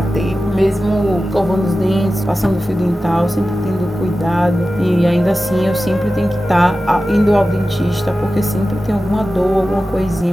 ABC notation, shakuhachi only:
X:1
M:4/4
L:1/8
Q:1/4=47
K:Ab
V:1 name="Shakuhachi"
G A G2 A3 B | c2 B2 A2 G2 |]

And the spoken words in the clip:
ter, mesmo escovando os dentes, passando fio dental, sempre tendo cuidado. E ainda assim eu sempre tenho que estar tá indo ao dentista, porque sempre tem alguma dor, alguma coisinha